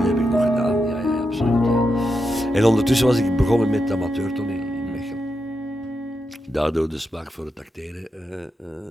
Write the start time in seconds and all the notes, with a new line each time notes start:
Already playing: C2 C3 D#4
0.00 A#3 G#4
0.33 D#5
0.68 G#4
1.04 D#4
1.40 A#1 C#4
1.46 A#2
1.54 F4
1.60 A#4
1.68 C5
1.74 A#5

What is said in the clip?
Dat heb ik nog gedaan, ja, ja, ja absoluut. Ja. En ondertussen was ik begonnen met amateurtoneel Hm. in Mechelen. Daardoor de smaak voor het acteren eh, eh,